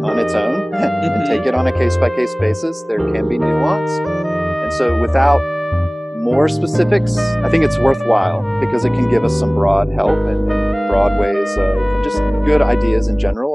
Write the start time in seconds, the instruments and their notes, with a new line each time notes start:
0.06 analog synth bass F2, tine electric piano F3 D#4 G4 G#4 A#4, flugelhorn D#5
0.72 analog synth bass G2, flugelhorn F5
1.33 analog synth bass F2, flugelhorn D5
1.56 analog synth bass F2, flugelhorn C5
1.75 analog synth bass F2
2.39 analog synth bass G2
2.97 analog synth bass D2, tine electric piano F3 D#4 G4 G#4 A#4
3.39 analog synth bass D#2, tine electric piano D#3 D#4 G4 D#5, flugelhorn A#4
4.05 analog synth bass F2, flugelhorn D5
4.24 flugelhorn D#5
4.66 analog synth bass D#2
4.89 analog synth bass D#2
5.07 analog synth bass D#2, flugelhorn D5
5.72 analog synth bass F2
6.31 analog synth bass A1, tine electric piano D#3 D#4 G4 F5
6.73 analog synth bass A#1, tine electric piano A#2 G#3 D4 C5
7.14 tine electric piano A#2 G#3 D4 C5, flugelhorn D#5
7.41 flugelhorn D5
7.58 analog synth bass G#1
8.00 flugelhorn D5
8.22 analog synth bass G#1
8.42 flugelhorn A#4
8.81 analog synth bass A#1, tine electric piano A#2 G#3 C4 D4, flugelhorn B4
9.23 analog synth bass D#2, tine electric piano D#3 C#4 F#4 G4 B4
9.66 analog synth bass G1
10.06 analog synth bass G#1, tine electric piano G#3 D#4 A#4 B4
10.47 tine electric piano G#3 D#4 A#4 B4, flugelhorn D#5
10.73 flugelhorn F5
10.91 analog synth bass G1
11.34 flugelhorn D#5
11.56 analog synth bass G1
11.76 flugelhorn B4
12.14 analog synth bass G#1, tine electric piano G#3 D#4 B4 D5
12.32 flugelhorn A#4
12.40 flugelhorn B4